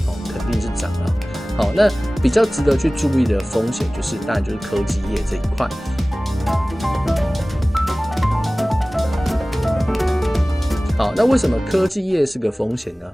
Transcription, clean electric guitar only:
0.39 D4 F4 G#4 A#4
0.67 D4 F4 G#4 A#4
1.34 D4 F4 G#4 A#4
1.76 D4 F4 G#4 C5
2.58 D4 F4 G#4 A#4
2.85 D4 F4 G#4 A#4
3.53 D4 F4 G#4 A#4
3.94 D4 F4 G#4 A#4
4.76 C4 D#4 G4 A#4
5.03 C4 D#4 G4 A#4
5.70 C4 D#4 G4 C5
6.12 C4 D#4 G4 A#4
6.94 C4 D#4 G4 A#4
7.21 C4 D#4 G4 A#4
7.89 C4 D#4 G4 A#4
8.31 C4 D#4 G4 A#4
9.13 D4 F4 G#4 A#4
9.40 D4 F4 G#4 A#4
10.07 D4 F4 G#4 A#4
10.49 D4 F4 G#4 A#4
11.30 D4 F4 G#4 A#4
11.58 D4 F4 G#4 A#4

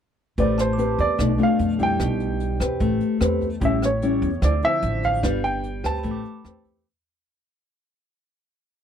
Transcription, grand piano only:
0.40 D5
0.60 C5
1.00 D5
1.43 F5
1.83 G5
3.65 E5
3.85 C#5
4.44 D5
4.65 E5
5.05 F5
5.44 G5
5.86 A5

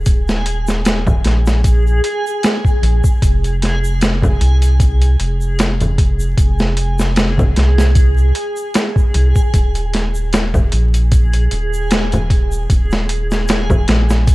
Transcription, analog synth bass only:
0.07 D#1
1.25 A#1
2.82 A#1
3.22 F1
4.40 C2
5.19 F1
6.38 F1
7.57 C2
9.14 C2
9.54 D#1
10.72 A#1
11.52 D#1
12.70 D#1
13.88 A#1

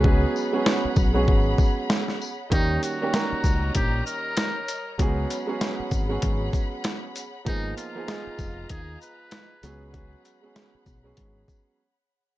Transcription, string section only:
Already playing: G#4 C#5 F#5 B5
2.52 C#5 A#5
5.00 G#4 F#5 B5
7.47 G#4 D#5 F5 A#5
9.62 C#5 F#5 B5

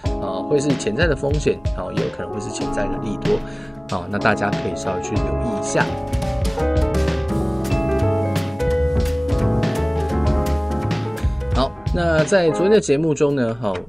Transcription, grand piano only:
0.03 G#3 C#4 E4 G#4
0.36 G#3 C#4 E4 G#4
1.65 D#5
1.84 C#5
1.96 C5
2.18 G#4
2.30 F#4
2.50 E4
2.59 C#3 A3 C#4 E4 G#4
2.91 C#3 G#3 C#4 E4 G#4
2.99 A3
4.17 C#3 G#3 C#4 E4 G#4 C#5
4.25 A3
4.52 E5
4.71 C#5 E5
4.85 A4 G#5
5.04 F#4
5.14 G#3 C#4 E4 G#4
5.47 G#3 C#4 E4 G#4
6.75 D#5
6.95 C#5
7.07 C5
7.29 G#4
7.40 F#4
7.60 E4
7.69 C#3 A3 C#4 E4 G#4
8.02 C#3 G#3 C#4 E4 G#4
8.09 A3
9.28 C#3 G#3 C#4 E4 G#4 C#5
9.35 A3
9.63 E5
9.82 C#5 E5
9.96 A4 G#5
10.15 F#4
10.25 G#3 C4 D#4 F#4
10.35 G#4
12.47 G#3 C4 D#4 G#4

